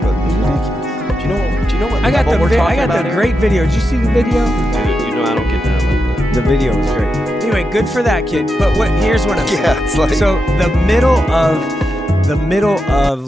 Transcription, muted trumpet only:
0.84 1.00 F#4 medium
0.98 1.10 E4 medium
1.11 1.59 F#4 loud
1.58 1.67 A4 medium
1.65 2.20 G#4 loud
2.18 2.74 E4 loud
2.72 2.87 G#4 medium
2.87 3.01 F#4 medium
3.00 4.06 E4 medium
4.07 4.25 F#4 medium
4.23 4.75 G#4 loud
4.75 4.88 B4 loud
4.86 5.14 C#5 loud
5.13 6.22 B4 loud
6.20 6.49 A4 medium
6.47 7.01 G#4 loud
7.00 7.26 F#4 medium
7.27 8.03 G#4 medium
8.35 8.41 B4 medium
8.50 8.99 D#5 loud
9.02 9.15 C#5 medium
9.14 9.58 C5 loud
9.57 10.11 D#5 loud
10.10 10.23 C#5 medium
10.22 10.76 C5 loud
10.75 11.19 C#5 loud
11.17 11.30 B4 medium
11.29 12.35 C#5 medium
12.65 12.81 F#4 medium
12.79 13.09 G#4 loud

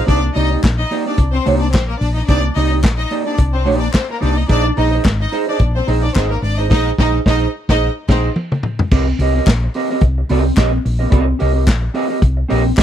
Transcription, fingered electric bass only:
0.09 0.28 C2 loud
0.36 0.56 C2 medium
0.64 0.83 A#1 medium
1.18 1.38 C2 medium
1.47 1.74 C2 medium
1.74 1.94 A#1 medium
2.01 2.21 A#1 medium
2.29 2.49 C2 medium
2.56 2.84 C2 medium
2.84 3.04 A#1 medium
3.39 3.68 C2 loud
3.68 3.87 A#1 loud
4.23 4.42 C2 medium
4.50 4.70 A#1 loud
4.78 4.97 A#1 loud
5.05 5.25 G#1 medium
5.60 5.80 A#1 medium
5.88 6.08 A#1 medium
6.16 6.36 G#1 medium
6.42 6.70 G#1 medium
6.71 6.90 A#1 loud
6.99 7.18 A#1 loud
7.26 7.46 A#1 loud
7.70 7.88 A#1 loud
8.09 8.28 A#1 loud
8.92 9.11 C2 loud
9.19 9.39 C2 loud
9.47 9.67 A#1 loud
10.02 10.22 C2 loud
10.30 10.50 C2 loud
10.58 10.77 A#1 medium
10.85 11.05 A#1 medium
11.12 11.32 C2 loud
11.41 11.68 C2 loud
11.68 11.87 A#1 medium
12.22 12.42 C2 medium
12.51 12.71 A#1 loud

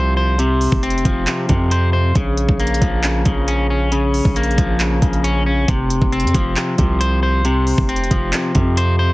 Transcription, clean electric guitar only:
0.00 0.38 C3 medium
0.00 0.39 F3 loud
0.00 0.17 C4 medium
0.00 0.16 C5 loud
0.17 1.27 C5 medium
0.39 1.26 C3 medium
0.83 1.93 C4 medium
1.05 2.15 F3 loud
1.27 1.48 C3 medium
1.49 2.15 C3 medium
1.72 1.92 C5 medium
1.93 2.15 C5 medium
2.15 3.02 C#3 medium
2.60 3.70 A#3 medium
2.82 3.92 F3 medium
3.04 3.25 C#3 medium
3.26 3.91 C#3 medium
3.48 3.69 C#4 medium
3.70 4.80 C#4 medium
3.92 4.79 C#3 medium
4.36 5.46 A#3 medium
4.58 5.68 F3 medium
4.81 5.01 C#3 medium
5.02 5.68 C#3 medium
5.24 5.45 C#4 loud
5.46 5.68 C#4 medium
5.68 6.55 C3 medium
6.12 7.23 C4 medium
6.35 7.45 F3 medium
6.57 6.77 C3 medium
6.79 7.44 C3 medium
7.01 7.22 C5 loud
7.23 8.33 C5 medium
7.45 8.32 C3 medium
7.89 8.99 C4 medium
8.11 9.14 F3 loud
8.33 8.54 C3 medium
8.55 9.14 C3 medium
8.78 8.98 C5 medium
8.99 9.14 C5 medium

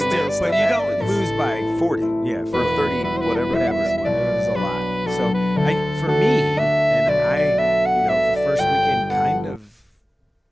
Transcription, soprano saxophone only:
0.01 0.30 B4 loud
0.29 0.51 D5 medium
0.52 0.81 E5 loud
0.79 1.03 D5 medium
1.02 2.03 A4 medium
2.54 3.00 B4 medium
3.04 3.19 B4 medium
3.17 3.23 C5 medium
3.21 3.37 B4 medium
3.35 3.40 A4 soft
3.35 3.56 B4 medium
3.55 3.69 E5 loud
3.68 3.87 E5 medium
3.68 3.73 F#5 medium
3.85 3.89 D5 medium
3.85 3.97 E5 medium
3.98 4.06 E5 medium
4.05 4.57 D5 loud
4.56 5.08 B4 medium
5.06 5.34 A4 loud
5.34 5.59 B4 medium
5.57 6.07 A4 loud
6.08 6.60 A4 loud
6.59 7.10 E5 loud
7.09 7.36 D5 loud
7.36 7.60 D5 loud
7.59 7.88 E5 loud
7.86 8.11 F#5 loud
8.09 8.35 E5 loud
8.36 8.61 D5 loud
8.60 9.04 G5 loud
9.04 9.12 G5 medium
9.10 9.37 F#5 loud

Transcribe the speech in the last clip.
Still- man. but Stuff you don't lose by forty. Yeah, or thirty, whatever. whatever it was. it was. It was a lot. So I, for me, and I, you know, the first weekend kind of